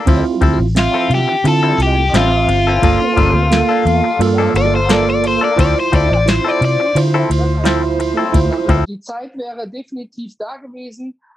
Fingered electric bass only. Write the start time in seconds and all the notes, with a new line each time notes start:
0.07 D2
0.42 D2
0.58 A1
1.10 C3
1.44 D3
1.78 C2
2.14 A1
2.48 G1
2.82 G1
3.17 G1
3.33 D2
3.85 E2
4.19 G2
4.54 G1
5.58 D2
5.92 D2
6.10 A1
6.61 C3
6.95 D3
7.30 D2
8.34 D2
8.68 D2